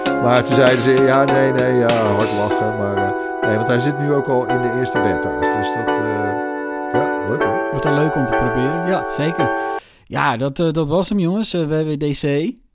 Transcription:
0.05 fm bass C#2, synth keys C#4 F4 G#4 C5 F5, closed hi-hat
0.36 closed hi-hat
0.51 fm bass C#2, synth keys C#4 F4 G#4 C5 F5, closed hi-hat
0.67 fm bass C#2, snare, closed hi-hat, tambourine
0.97 fm bass C#2, synth keys C#4 F4 G#4 C5 F5, kick, closed hi-hat
1.13 closed hi-hat
1.28 fm bass B1, synth keys C#4 F#4 A4 B4 F#5, closed hi-hat
1.34 synth keys D#4
1.58 fm bass B1, kick, closed hi-hat
1.89 fm bass B1, snare, closed hi-hat, tambourine
2.05 synth keys D#4 F#4 A4 B4 F#5
2.20 fm bass B1, open hi-hat
2.50 synth keys E4 F#4 G4 B4 F#5
2.96 synth keys E4 F#4 G4 B4 F#5
3.42 synth keys E4 F#4 G4 B4 F#5
4.49 synth keys E4 F#4 G4 B4 F#5
4.95 synth keys D4 F#4 A4 B4 F#5
5.42 synth keys D4 F#4 A4 B4 A5
5.87 synth keys D4 F#4 A4 B4 F#5
6.94 synth keys D4 F#4 A4 B4 F#5
7.40 synth keys E4 G4 A4 C#5 G5
7.86 synth keys E4 G4 A4 C#5 F#5
8.32 synth keys E4 G4 A4 C#5 G5
9.39 synth keys E4 G4 A4 C#5 G5

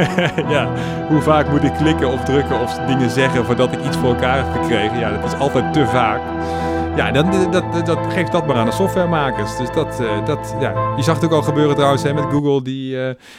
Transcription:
Already playing: synth drone F#1, cello section F#2, harp F#3, viola section C#4, violin section A#4 F#5, glass harmonica A#4 C#5 F#5, grand piano F#6
0.10 harp F#2
0.43 double bass section E1, harp E2, synth drone E2, cello section E2, viola section E4, violin section B4 G5 E6 F#6 G6, glass harmonica B4 E5 G5
0.62 cello section E2, viola section E4, violin section G4
0.78 cello section E2, harp E3, viola section E4, violin section E4
0.94 cello section E2, viola section E4, violin section G4
1.11 harp E2, cello section E2, viola section E4, violin section B4
1.30 cello section E2, viola section E4, violin section G4
1.46 harp E2, cello section E2, viola section E4, violin section E4
1.62 cello section E2, viola section E4, violin section G4
1.79 cello section E2, harp E2, viola section E4, violin section B4
1.97 cello section E2, viola section E4, violin section G4
2.15 harp E2, cello section E2, viola section E4, violin section E4
2.31 cello section E2, viola section E4, violin section G4
2.48 cello section E2, harp E2, viola section E4
2.52 violin section B4
2.82 cello section E2, harp E2, viola section E4
2.87 violin section E4
2.99 cello section E2, viola section E4, violin section G4
3.16 cello section E2, harp E3, viola section E4, violin section B4
3.32 cello section E2, viola section E4
3.37 violin section G4
3.50 cello section E2, harp E2, viola section E4, violin section E4
3.66 cello section E2, viola section E4
3.71 violin section G4
3.83 double bass section E1, cello section E2, synth drone E2, harp E2, viola section E4, violin section B4 G5, glass harmonica B4 E5 G5
4.01 cello section E2, viola section E4, violin section G4
4.18 cello section E2, harp E3, viola section E4, violin section E4
4.34 cello section E2, viola section E4, violin section G4
4.53 cello section E2, harp E2, viola section E4, violin section B4
4.71 cello section E2, viola section E4, violin section G4
4.87 cello section E2, harp E2, violin section E4, viola section E4
5.04 cello section E2, viola section E4, violin section G4
5.21 cello section E2, harp E2, viola section E4, violin section B4
5.38 cello section E2, viola section E4, violin section G4
5.55 cello section E2, harp E2, violin section E4, viola section E4
5.71 cello section E2, viola section E4, violin section G4
5.87 violin section B4, grand piano G5 G6
5.91 cello section E2, harp E2, viola section E4
6.22 cello section E2, violin section E4, viola section E4
6.26 harp E2
6.40 cello section E2, viola section E4, violin section G4
6.58 cello section E2, harp E3, viola section E4, violin section B4
6.75 cello section E2, viola section E4, violin section G4
6.91 harp E2, cello section E2, viola section E4, violin section E4
7.08 viola section E4, violin section G4
7.13 cello section E2
7.25 double bass section A1, synth drone A1, harp A2, cello section A2, viola section E4, violin section C5 A5, glass harmonica C5 E5 A5
7.42 cello section A2, viola section E4, violin section A4
7.60 cello section A2, harp A3, violin section E4, viola section E4
7.77 viola section E4, violin section A4
7.82 cello section A2
7.94 harp A2, cello section A2, viola section E4, violin section C5
8.11 viola section E4, violin section A4
8.16 cello section A2
8.29 harp A2, cello section A2, violin section E4, viola section E4
8.45 viola section E4, violin section A4
8.50 cello section A2
8.63 harp A2, cello section A2, viola section E4, violin section C5
8.80 cello section A2, viola section E4, violin section A4
8.98 harp A2, cello section A2, violin section E4, viola section E4
9.15 cello section A2, viola section E4, violin section A4
9.33 harp A2, cello section A2, viola section E4, violin section C5
9.69 cello section A2, harp A2, viola section E4, violin section E4
9.85 cello section A2, viola section E4, violin section A4
10.03 cello section A2, harp A3, viola section E4, violin section C5
10.22 cello section A2, viola section E4, violin section A4
10.38 cello section A2, harp A2, viola section E4, violin section E4
10.56 cello section A2, viola section E4, violin section A4
10.72 synth drone A1, double bass section A1, cello section A2, harp A2, viola section E4, glass harmonica C5 E5 A5, violin section C5 A5
10.92 cello section A2, viola section E4, violin section A4
11.09 cello section A2, harp A3, violin section E4, viola section E4
11.27 cello section A2, viola section E4, violin section A4
11.44 cello section A2, harp A2, viola section E4, violin section C5
11.62 cello section A2, viola section E4, violin section A4
11.79 harp A2, cello section A2, viola section E4, violin section E4
11.97 cello section A2, viola section E4, violin section A4
12.14 cello section A2, harp A2, viola section E4, violin section C5
12.30 cello section A2, viola section E4, violin section A4

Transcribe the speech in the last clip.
ja, hoe vaak moet ik klikken of drukken of dingen zeggen voordat ik iets voor elkaar heb gekregen? Ja, dat is altijd te vaak. Ja, dan, dat, dat, dat, geeft dat maar aan de softwaremakers. Dus dat, uh, dat ja. Je zag het ook al gebeuren trouwens hè, met Google, die